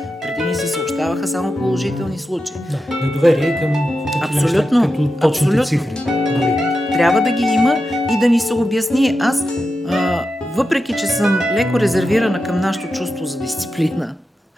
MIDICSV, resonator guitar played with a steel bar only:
0, 0, Header, 1, 2, 480
1, 0, Start_track
1, 0, Tempo, 500835
1, 47, Time_signature, 4, 2, 24, 8
1, 13422, End_track
2, 0, Start_track
2, 0, Title_t, "Resonator guitar played with a steel bar"
2, 0, Program_c, 0, 25
2, 0, Note_on_c, 0, 78, 89
2, 189, Note_off_c, 0, 78, 0
2, 209, Note_on_c, 0, 76, 85
2, 364, Note_off_c, 0, 76, 0
2, 379, Note_on_c, 0, 71, 84
2, 529, Note_off_c, 0, 71, 0
2, 561, Note_on_c, 0, 73, 81
2, 700, Note_off_c, 0, 73, 0
2, 703, Note_on_c, 0, 69, 94
2, 1629, Note_off_c, 0, 69, 0
2, 2788, Note_on_c, 0, 69, 97
2, 3091, Note_off_c, 0, 69, 0
2, 3108, Note_on_c, 0, 72, 80
2, 3256, Note_off_c, 0, 72, 0
2, 3278, Note_on_c, 0, 76, 85
2, 3576, Note_off_c, 0, 76, 0
2, 3587, Note_on_c, 0, 81, 80
2, 3891, Note_off_c, 0, 81, 0
2, 3901, Note_on_c, 0, 81, 101
2, 4830, Note_off_c, 0, 81, 0
2, 5825, Note_on_c, 0, 78, 94
2, 5976, Note_off_c, 0, 78, 0
2, 5996, Note_on_c, 0, 73, 89
2, 6141, Note_off_c, 0, 73, 0
2, 6149, Note_on_c, 0, 78, 85
2, 6298, Note_off_c, 0, 78, 0
2, 6307, Note_on_c, 0, 78, 102
2, 6457, Note_off_c, 0, 78, 0
2, 6467, Note_on_c, 0, 73, 87
2, 6616, Note_off_c, 0, 73, 0
2, 6628, Note_on_c, 0, 78, 88
2, 6777, Note_off_c, 0, 78, 0
2, 6799, Note_on_c, 0, 78, 97
2, 6943, Note_off_c, 0, 78, 0
2, 6953, Note_on_c, 0, 73, 92
2, 7099, Note_off_c, 0, 73, 0
2, 7116, Note_on_c, 0, 78, 82
2, 7248, Note_off_c, 0, 78, 0
2, 7259, Note_on_c, 0, 78, 109
2, 7412, Note_off_c, 0, 78, 0
2, 7430, Note_on_c, 0, 73, 87
2, 7578, Note_off_c, 0, 73, 0
2, 7594, Note_on_c, 0, 78, 87
2, 7740, Note_off_c, 0, 78, 0
2, 7749, Note_on_c, 0, 81, 93
2, 9143, Note_off_c, 0, 81, 0
2, 9506, Note_on_c, 0, 76, 97
2, 10430, Note_off_c, 0, 76, 0
2, 10471, Note_on_c, 0, 76, 89
2, 10617, Note_off_c, 0, 76, 0
2, 10631, Note_on_c, 0, 73, 85
2, 10768, Note_off_c, 0, 73, 0
2, 10772, Note_on_c, 0, 71, 97
2, 10927, Note_off_c, 0, 71, 0
2, 10929, Note_on_c, 0, 76, 100
2, 12330, Note_off_c, 0, 76, 0
2, 13422, End_track
0, 0, End_of_file